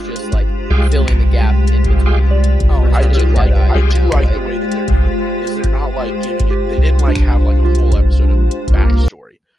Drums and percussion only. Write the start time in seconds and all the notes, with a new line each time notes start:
0.16 closed hi-hat
0.32 kick, closed hi-hat
0.92 closed hi-hat
1.08 finger snap, kick, closed hi-hat
1.67 closed hi-hat
1.84 kick, closed hi-hat
2.44 closed hi-hat
2.60 kick, closed hi-hat
3.19 closed hi-hat
3.36 kick, closed hi-hat
3.95 closed hi-hat
4.12 finger snap, kick, closed hi-hat
4.72 closed hi-hat
4.88 kick, closed hi-hat
5.47 closed hi-hat
5.64 kick, closed hi-hat
6.23 closed hi-hat
6.39 kick, closed hi-hat
6.99 closed hi-hat
7.15 finger snap, kick, closed hi-hat
7.75 closed hi-hat
7.92 kick, closed hi-hat
8.51 closed hi-hat
8.68 kick, closed hi-hat